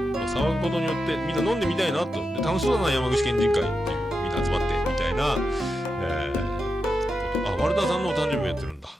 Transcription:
0.00 0.35 G1 medium
0.00 0.12 G4 medium
0.00 0.13 G4 medium
0.14 0.43 F4 loud
0.14 0.62 C#5 medium
0.14 high bongo soft
0.39 1.57 C2 loud
0.39 0.67 D#4 medium
0.39 high bongo soft
0.39 low bongo medium
0.64 0.88 E4 medium
0.64 2.39 E4 medium
0.64 high bongo soft
0.88 1.37 C4 medium
0.88 high bongo medium
1.38 1.63 E4 medium
1.38 high bongo medium
1.63 2.34 G2 medium
1.63 2.11 C4 medium
1.63 high bongo soft
1.89 high bongo medium
2.13 2.61 E4 medium
2.13 high bongo soft
2.38 3.56 C#2 medium
2.38 high bongo medium
2.62 2.91 F4 medium
2.62 2.87 G#4 medium
2.62 low bongo medium
2.87 3.16 G4 medium
2.87 3.11 C#5 medium
2.87 high bongo medium
3.12 3.60 G#4 medium
3.12 3.62 G#4 medium
3.38 high bongo medium
3.62 4.32 G#1 medium
3.62 3.86 F4 medium
3.62 4.14 A#4 medium
3.62 high bongo soft
3.86 4.11 C#4 medium
3.86 high bongo medium
4.11 4.59 F4 medium
4.11 4.87 G#4 loud
4.11 high bongo soft
4.37 5.54 F1 medium
4.37 high bongo soft
4.37 low bongo medium
4.60 4.85 F4 medium
4.60 high bongo soft
4.85 5.34 C4 medium
4.85 5.13 C5 loud
4.85 high bongo medium
5.12 5.36 A4 medium
5.35 5.59 F4 medium
5.35 5.62 G4 medium
5.35 high bongo medium
5.60 6.30 C2 medium
5.60 6.08 C4 medium
5.60 6.61 F4 medium
5.60 high bongo soft
5.85 high bongo medium
6.09 6.33 F4 medium
6.09 high bongo soft
6.35 7.52 G1 medium
6.35 6.58 C5 medium
6.35 high bongo soft
6.35 low bongo medium
6.59 6.83 F4 medium
6.59 6.83 G4 medium
6.59 high bongo soft
6.83 7.11 A4 loud
6.83 7.08 B4 medium
6.83 high bongo medium
7.09 7.57 F4 medium
7.09 7.58 B4 medium
7.35 high bongo medium
7.56 8.28 D2 loud
7.56 7.82 D4 medium
7.56 8.07 C5 medium
7.56 high bongo soft
7.83 8.07 B3 medium
7.83 high bongo medium
8.08 8.56 D4 medium
8.08 8.52 B4 medium
8.08 high bongo soft
8.33 8.70 C2 medium
8.33 high bongo soft
8.33 low bongo medium
8.57 8.70 G4 medium
8.57 high bongo soft

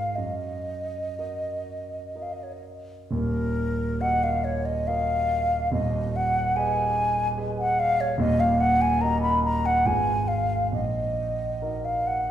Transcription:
0.00 0.14 G#2 soft
0.00 0.13 F4 soft
0.00 0.13 A#4 soft
0.00 0.14 D5 soft
0.00 0.17 F5 medium
0.15 1.15 F#2 soft
0.15 2.23 D#5 medium
1.18 2.11 F#4 soft
1.18 2.11 A#4 soft
1.18 2.12 D#5 soft
2.15 3.07 F#4 soft
2.15 3.08 A#4 soft
2.15 3.08 D#5 soft
2.22 2.35 F5 medium
2.33 2.45 D#5 soft
2.43 2.55 C#5 medium
2.53 2.64 D#5 medium
3.11 3.97 D#1 medium
3.11 3.98 D#2 medium
3.11 4.02 A#4 medium
4.01 4.84 F#4 soft
4.01 4.84 A#4 soft
4.01 4.84 D#5 soft
4.01 4.25 F#5 medium
4.23 4.46 F5 medium
4.44 4.67 C#5 medium
4.65 4.89 D#5 medium
4.87 5.69 F#4 soft
4.87 5.69 A#4 soft
4.87 5.69 D#5 soft
4.87 5.73 F5 medium
5.72 6.53 D#1 medium
5.72 6.53 D#2 medium
5.72 6.17 D#5 medium
6.16 6.58 F#5 medium
6.56 7.34 G#4 medium
6.56 7.34 B4 medium
6.56 7.34 D#5 medium
6.56 7.29 G#5 loud
7.38 8.15 G#4 medium
7.38 8.15 B4 soft
7.38 8.15 D#5 medium
7.59 7.81 F#5 loud
7.79 8.02 F5 loud
8.01 8.19 C#5 loud
8.18 8.98 D#1 medium
8.18 8.98 D#2 medium
8.18 8.41 D#5 loud
8.40 8.62 F5 loud
8.60 8.83 F#5 loud
8.81 9.03 G#5 loud
9.01 9.81 F#4 medium
9.01 9.82 A#4 medium
9.01 9.82 D#5 medium
9.01 9.22 A#5 loud
9.22 9.43 B5 loud
9.44 9.67 A#5 loud
9.66 9.88 F#5 loud
9.86 10.69 G#1 medium
9.86 10.68 F4 soft
9.86 10.68 G#4 soft
9.86 10.68 B4 soft
9.86 10.29 G#5 loud
10.28 10.71 F5 medium
10.72 11.59 A#1 medium
10.72 11.86 D#5 medium
11.62 12.31 D#4 soft
11.62 12.31 F#4 soft
11.62 12.31 A#4 soft
11.85 12.08 F5 medium
12.07 12.31 F#5 medium

